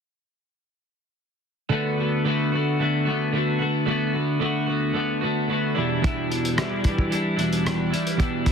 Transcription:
1.69 2.24 D3 medium
1.69 2.00 A3 medium
1.69 1.99 B3 medium
1.69 1.97 F#4 medium
1.97 2.25 A3 soft
1.97 2.26 B3 medium
1.97 2.27 F#4 medium
2.25 2.78 D3 medium
2.25 2.53 A3 medium
2.25 2.53 B3 medium
2.25 2.51 F#4 medium
2.52 2.79 A3 soft
2.52 2.80 B3 medium
2.52 2.81 F#4 medium
2.79 3.07 D3 medium
2.79 3.06 A3 medium
2.79 3.06 B3 medium
2.79 3.04 F#4 medium
3.05 3.31 D3 soft
3.05 3.32 A3 medium
3.05 3.34 B3 medium
3.05 3.34 F#4 medium
3.32 3.84 D3 medium
3.32 3.61 A3 medium
3.32 3.60 B3 medium
3.32 3.58 F#4 medium
3.59 3.86 A3 soft
3.59 3.87 B3 medium
3.59 3.87 F#4 medium
3.86 4.38 D3 medium
3.86 4.14 A3 medium
3.86 4.14 B3 medium
3.86 4.12 F#4 medium
4.13 4.40 A3 soft
4.13 4.41 B3 soft
4.13 4.41 F#4 medium
4.40 4.92 D3 medium
4.40 4.68 A3 medium
4.40 4.68 B3 medium
4.40 4.65 F#4 medium
4.66 4.93 A3 soft
4.66 4.95 B3 medium
4.66 4.95 F#4 medium
4.93 5.23 D3 medium
4.93 5.22 A3 medium
4.93 5.22 B3 medium
4.93 5.20 F#4 medium
5.21 5.47 D3 medium
5.21 5.48 A3 medium
5.21 5.49 B3 medium
5.21 5.50 F#4 medium
5.48 5.74 D3 medium
5.48 5.75 A3 medium
5.48 5.75 B3 medium
5.48 5.74 F#4 medium
5.75 6.01 E2 medium
5.75 6.01 B2 medium
5.75 6.03 E3 medium
5.75 6.03 G3 medium
5.75 6.03 D4 medium
5.75 6.04 E4 medium
6.02 6.56 E2 medium
6.02 6.56 B2 medium
6.02 6.31 E3 medium
6.02 6.30 G3 medium
6.02 6.29 D4 medium
6.02 6.28 E4 medium
6.02 kick medium
6.02 closed hi-hat soft
6.29 6.57 E3 soft
6.29 6.57 G3 soft
6.29 6.58 D4 medium
6.29 6.59 E4 medium
6.29 closed hi-hat medium
6.45 closed hi-hat medium
6.56 7.15 E2 medium
6.56 7.11 B2 medium
6.56 6.86 E3 medium
6.56 6.85 G3 medium
6.56 6.84 D4 medium
6.56 6.83 E4 medium
6.56 cross-stick loud
6.56 closed hi-hat medium
6.84 7.09 E3 medium
6.84 7.10 G3 soft
6.84 7.11 D4 medium
6.84 7.12 E4 medium
6.84 kick medium
6.84 closed hi-hat medium
6.98 kick medium
7.10 7.37 E3 medium
7.10 7.37 G3 medium
7.10 7.36 D4 medium
7.10 7.35 E4 medium
7.10 closed hi-hat medium
7.36 7.93 E2 medium
7.36 7.92 B2 medium
7.36 7.63 E3 medium
7.36 7.64 G3 medium
7.36 7.65 D4 medium
7.36 7.67 E4 medium
7.36 closed hi-hat medium
7.53 closed hi-hat soft
7.64 7.92 E3 medium
7.64 7.91 G3 medium
7.64 7.91 D4 medium
7.64 7.89 E4 medium
7.64 cross-stick medium
7.64 closed hi-hat medium
7.90 8.17 E3 medium
7.90 8.18 G3 medium
7.90 8.18 D4 medium
7.90 8.19 E4 medium
7.90 closed hi-hat medium
8.07 closed hi-hat medium
8.17 8.51 E2 medium
8.17 8.51 B2 medium
8.17 8.46 E3 medium
8.17 8.45 G3 medium
8.17 8.44 D4 medium
8.17 8.43 E4 medium
8.17 kick medium
8.17 closed hi-hat medium
8.44 8.51 E3 soft
8.44 8.51 G3 medium
8.44 8.51 D4 soft
8.44 8.51 E4 medium
8.44 kick medium
8.44 closed hi-hat medium

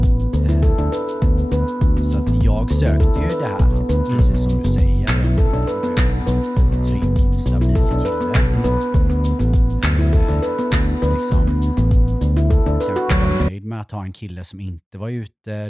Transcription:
0.00 0.26 A1 medium
0.00 kick loud
0.04 cabasa soft
0.20 cabasa soft
0.33 0.70 D2 medium
0.33 cabasa medium
0.49 0.61 E4 medium
0.49 cabasa soft
0.63 0.77 A4 medium
0.63 kick medium
0.63 cabasa soft
0.78 0.88 D2 medium
0.78 0.91 D4 medium
0.78 cabasa soft
0.92 1.01 B4 medium
0.92 cabasa medium
1.09 cabasa soft
1.22 1.43 D2 medium
1.22 1.50 B3 medium
1.22 kick loud
1.22 cabasa soft
1.38 cabasa soft
1.51 1.62 D2 medium
1.51 1.96 B4 medium
1.51 cabasa medium
1.68 cabasa soft
1.81 2.19 D2 medium
1.81 kick medium
1.81 cabasa soft
1.97 2.25 B3 medium
1.97 cabasa soft
2.12 cabasa medium
2.27 2.63 A1 medium
2.27 2.40 B3 medium
2.27 cabasa soft
2.41 kick medium
2.41 cabasa soft
2.57 cabasa soft
2.70 3.08 D2 medium
2.70 cabasa medium
2.86 2.99 E4 medium
2.86 cabasa soft
3.00 3.14 A4 medium
3.00 kick medium
3.00 cabasa soft
3.16 3.25 D2 medium
3.16 3.28 D4 medium
3.16 cabasa soft
3.30 3.39 B4 medium
3.30 cabasa medium
3.46 cabasa soft
3.59 3.80 B1 medium
3.59 3.88 B3 medium
3.59 kick medium
3.59 cabasa soft
3.76 cabasa soft
3.89 4.00 D2 medium
3.89 4.19 B4 medium
3.89 cabasa medium
4.06 cabasa soft
4.19 4.56 B1 medium
4.19 kick loud
4.19 cabasa soft
4.34 4.63 B3 medium
4.34 cabasa soft
4.49 cabasa medium
4.64 5.01 F#1 medium
4.64 4.78 B3 medium
4.64 cabasa soft
4.78 kick loud
4.78 cabasa soft
4.95 cabasa soft
5.08 5.45 B1 medium
5.08 clap medium
5.08 cabasa medium
5.24 5.36 E4 medium
5.24 cabasa soft
5.38 5.52 A4 medium
5.38 kick medium
5.38 cabasa soft
5.53 5.63 B1 medium
5.53 5.66 D4 medium
5.53 cabasa soft
5.67 5.76 B4 medium
5.67 cabasa medium
5.83 5.91 B3 medium
5.83 cabasa soft
5.97 6.18 B1 medium
5.97 6.25 B3 medium
5.97 kick loud
5.97 clap medium
5.97 cabasa soft
6.14 cabasa soft
6.27 6.38 B1 medium
6.27 6.71 B4 medium
6.27 cabasa medium
6.44 cabasa soft
6.57 6.94 B1 medium
6.57 kick medium
6.57 cabasa soft
6.72 7.00 B3 medium
6.72 cabasa soft
6.87 cabasa medium
7.02 7.38 F#1 medium
7.02 7.15 B3 medium
7.02 cabasa soft
7.16 kick medium
7.16 cabasa soft
7.33 cabasa soft
7.46 7.83 B1 medium
7.46 cabasa medium
7.61 7.74 E4 medium
7.61 cabasa soft
7.75 7.90 A4 medium
7.75 kick medium
7.75 cabasa soft
7.91 8.01 B1 medium
7.91 8.04 D4 medium
7.91 cabasa soft
8.05 8.14 B4 medium
8.05 cabasa medium
8.20 8.29 B3 medium
8.20 cabasa soft
8.34 8.55 B1 medium
8.34 8.63 B3 medium
8.34 kick loud
8.34 clap medium
8.34 cabasa soft
8.51 cabasa soft
8.64 8.75 B1 medium
8.64 8.94 B4 medium
8.64 cabasa medium
8.81 cabasa soft
8.94 9.31 D2 medium
8.94 kick medium
8.94 cabasa soft
9.10 9.38 B3 medium
9.10 cabasa soft
9.24 cabasa medium
9.39 9.76 A1 medium
9.39 9.53 B3 medium
9.39 cabasa soft
9.53 kick medium
9.53 cabasa soft
9.70 cabasa soft
9.83 10.21 D2 medium
9.83 clap medium
9.83 cabasa medium
9.99 10.11 E4 medium
9.99 cabasa soft
10.13 10.27 A4 medium
10.13 kick medium
10.13 cabasa soft
10.28 10.38 D2 medium
10.28 10.41 D4 medium
10.28 cabasa soft
10.42 10.52 B4 medium
10.42 cabasa medium
10.58 10.66 B3 medium
10.58 cabasa soft
10.72 10.93 D2 medium
10.72 kick medium
10.72 clap medium
10.72 cabasa soft
10.89 cabasa soft
11.02 11.13 D2 medium
11.02 11.46 B4 medium
11.02 cabasa medium
11.19 cabasa soft
11.32 11.69 D2 medium
11.32 kick medium
11.32 cabasa soft
11.47 11.76 B3 medium
11.47 cabasa soft
11.62 cabasa medium
11.77 12.14 A1 medium
11.77 11.90 B3 medium
11.77 cabasa soft
11.91 kick medium
11.91 cabasa soft
12.08 cabasa soft
12.21 12.58 D2 medium
12.21 cabasa medium
12.37 12.49 E4 medium
12.37 cabasa soft
12.50 12.65 A4 medium
12.50 kick medium
12.50 cabasa soft
12.66 12.76 D2 medium
12.66 12.79 D4 medium
12.66 cabasa soft
12.80 12.95 B4 medium
12.80 cabasa medium
12.96 13.09 F#4 medium
12.96 cabasa soft
13.10 13.31 D2 medium
13.10 13.24 F#3 loud
13.10 kick loud
13.10 clap medium
13.10 cabasa soft
13.27 cabasa soft
13.40 13.48 D2 medium
13.40 13.48 B3 medium
13.40 cabasa medium

